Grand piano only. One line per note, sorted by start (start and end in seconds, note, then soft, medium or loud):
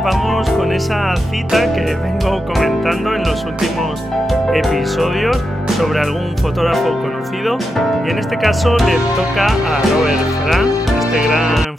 0.00 0.48 C3 medium
0.00 0.42 C4 medium
0.00 0.42 G4 medium
0.00 0.43 A#4 medium
0.00 0.48 E5 soft
0.00 0.48 F5 medium
0.00 0.14 G5 medium
0.00 0.11 A5 soft
0.13 0.29 G5 soft
0.13 0.29 A#5 medium
0.29 0.62 A5 soft
0.29 0.62 C6 soft
0.46 1.50 E3 medium
0.46 1.51 G4 medium
0.46 1.51 A4 medium
0.46 1.51 F5 medium
1.51 2.51 E3 medium
1.51 2.55 D4 medium
1.51 2.55 G#4 medium
1.51 2.55 B4 medium
1.51 2.54 E5 medium
2.54 3.56 A2 medium
2.54 4.59 C4 medium
2.54 4.59 G4 medium
2.54 3.57 A4 medium
2.54 3.58 E5 medium
3.77 4.10 A5 medium
4.12 4.28 E5 soft
4.12 4.28 G5 medium
4.29 4.46 C5 soft
4.29 4.46 E5 medium
4.48 4.80 A4 soft
4.48 4.80 C5 medium
4.63 5.64 G2 medium
4.63 6.67 B3 medium
4.63 6.68 G4 medium
4.63 6.68 G#4 medium
4.63 6.68 F5 medium
6.72 7.72 C3 medium
6.72 7.76 C4 medium
6.72 7.76 G4 medium
6.72 7.74 A#4 medium
6.72 7.76 F5 medium
7.75 8.76 C3 medium
7.75 8.79 D4 medium
7.75 8.80 A4 medium
7.75 8.79 A#4 medium
7.75 8.80 E5 medium
8.80 9.79 A#2 medium
8.80 9.84 C#3 medium
8.80 9.81 F4 medium
8.80 9.82 G4 medium
8.80 9.84 A#4 medium
8.80 9.84 F5 medium
9.82 10.87 C4 medium
9.82 10.86 F4 medium
9.82 10.87 G4 medium
9.82 10.87 A4 medium
9.82 9.90 D5 medium
9.91 10.91 D#5 medium
10.87 11.65 A#2 medium
10.87 11.65 A#3 medium
10.87 11.65 D4 medium
10.87 11.65 F4 medium
10.87 11.65 D5 medium
10.87 11.65 A5 medium